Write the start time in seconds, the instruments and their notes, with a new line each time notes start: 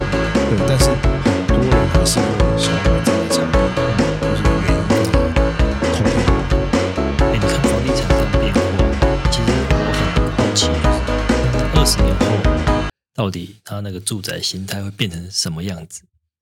0.12 analog synth bass A1, reed electric piano C#4 E4 F#4 A4 C#5, ride
0.24 ride
0.34 analog synth bass C#2, reed electric piano C#4 E4 F#4 A4 C#5, snare, ride
0.46 snare
0.57 analog synth bass F1, reed electric piano C#4 E4 F#4 A4 C#5, ride
0.80 analog synth bass F#1, reed electric piano C#4 E4 F#4 A4 C#5, kick, ride
0.91 ride
1.03 analog synth bass F#1, reed electric piano C#4 E4 F#4 A4 E5, kick, ride
1.25 analog synth bass F#2, reed electric piano C#4 E4 F#4 A4 C#5, snare, ride
1.48 analog synth bass C#2, reed electric piano C#4 E4 F#4 A4 C#5, kick, ride
1.61 snare
1.72 analog synth bass F#1, reed electric piano C#4 E4 F#4 A4 C#5, kick, ride
1.94 analog synth bass A1, reed electric piano C#4 E4 F#4 A4 C#5 E5, kick, ride
2.06 ride
2.17 analog synth bass C#2, reed electric piano C#4 E4 F#4 A4 C#5 F#5, snare, ride
2.29 snare
2.40 analog synth bass A1, reed electric piano A2 C#4 E4 A4 B4 C#5 A5, kick, ride
2.63 ride
2.73 ride
2.84 analog synth bass A1, reed electric piano C#4 E4 A4 B4 C#5, kick, ride
3.07 analog synth bass A2, reed electric piano C#4 E4 A4 B4 C#5, snare, ride
3.30 analog synth bass E2, reed electric piano C#4 E4 A4 B4 C#5, ride
3.54 analog synth bass B1, reed electric piano C#4 E4 A4 B4 C#5, kick, ride
3.76 analog synth bass E1, reed electric piano C#4 E4 A4 B4 C#5, ride
3.98 analog synth bass G#1, reed electric piano C#4 E4 A4 B4 C#5, snare, ride
4.22 analog synth bass G#1, reed electric piano A2 C#4 E4 A4 B4 C#5, ride
4.45 analog synth bass A1, reed electric piano C#4 E4 A4 B4 C#5, kick, ride
4.67 analog synth bass A1, reed electric piano C#4 E4 A4 B4 D#5, kick, ride
4.90 analog synth bass A2, reed electric piano C#4 E4 A4 B4 C#5, snare, ride
5.13 analog synth bass E2, reed electric piano C#4 E4 A4 B4 C#5, kick, ride
5.36 analog synth bass A1, reed electric piano C#4 E4 A4 B4 C#5, kick, ride
5.59 analog synth bass C#2, reed electric piano C#4 E4 A4 B4 D#5, kick, ride
5.71 ride
5.82 analog synth bass E2, reed electric piano C#4 E4 A4 B4 C#5, snare
6.04 analog synth bass F1, reed electric piano C#4 E4 A4 B4 C#5, snare
6.17 snare
6.27 analog synth bass F#1, reed electric piano C#4 E4 F#4 A4 C#5, kick, ride
6.39 ride
6.50 analog synth bass F#1, reed electric piano C#4 E4 F#4 A4 C#5, kick, ride
6.73 analog synth bass F#2, reed electric piano C#4 E4 F#4 A4 C#5, snare, ride
6.95 analog synth bass C#2, reed electric piano C#4 E4 F#4 A4 E5, ride
7.19 analog synth bass F#1, reed electric piano C#4 E4 F#4 A4 C#5, kick, ride
7.41 analog synth bass A1, reed electric piano C#4 E4 F#4 A4 C#5, ride
7.63 analog synth bass C#2, reed electric piano C#4 E4 F#4 A4 C#5, snare, ride
7.75 snare
7.87 analog synth bass F1, reed electric piano C#4 E4 F#4 A4 C#5, open hi-hat, ride
8.10 analog synth bass F#1, reed electric piano C#4 E4 F#4 A4 C#5, kick, hi-hat pedal, ride
8.21 ride
8.33 analog synth bass F#1, reed electric piano C#4 E4 F#4 A4 C#5, kick, ride
8.55 analog synth bass F#2, reed electric piano C#4 E4 F#4 A4 C#5, snare, ride
8.79 analog synth bass C#2, reed electric piano C#4 E4 F#4 A4 C#5, kick, ride
8.91 snare
9.02 analog synth bass F#1, reed electric piano C#4 E4 F#4 A4 C#5, kick, ride
9.25 analog synth bass A1, reed electric piano C#5 A5, kick, ride
9.37 ride
9.47 analog synth bass C#2, reed electric piano G#4 E5, snare, ride
9.59 snare
9.71 analog synth bass G#1, reed electric piano G#2 B3 D#4 G#4 B4 D#5, kick, crash
9.94 ride
10.04 ride
10.16 analog synth bass G#1, reed electric piano B3 D#4 G#4 B4 D#5, kick, ride
10.38 analog synth bass G#2, reed electric piano B3 D#4 G#4 B4 D#5, snare, ride
10.61 analog synth bass D#2, reed electric piano B3 D#4 G#4 B4 D#5, ride
10.73 snare
10.84 analog synth bass B1, reed electric piano B3 D#4 G#4 B4 D#5, kick, ride
11.07 analog synth bass G#1, reed electric piano B3 D#4 G#4 B4 D#5, ride
11.18 ride
11.29 analog synth bass B1, reed electric piano B3 D#4 G#4 B4 D#5, snare, ride
11.41 snare
11.53 analog synth bass G1, reed electric piano G#2 B3 D#4 G#4 B4 D#5, ride
11.76 analog synth bass G#1, reed electric piano B3 D#4 G#4 B4 D#5, kick, ride
11.87 ride
11.98 analog synth bass G#1, reed electric piano B3 D#4 G#4 B4 C#5, kick, ride
12.20 analog synth bass G#2, reed electric piano B3 D#4 G#4 B4 D#5, snare, ride
12.44 analog synth bass D#2, reed electric piano B3 D#4 G#4 B4 D#5, kick, ride
12.56 snare
12.67 analog synth bass G#1, reed electric piano B3 D#4 G#4 B4 D#5, kick, ride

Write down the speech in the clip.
嗯对，但是很多人还是会想要买这样的产品，嗯，就是圆一个透天梦。对。哎，你看房地产这样变化，其实我很好奇，就是那那二十年后，到底它那个住宅形态会变成什么样子？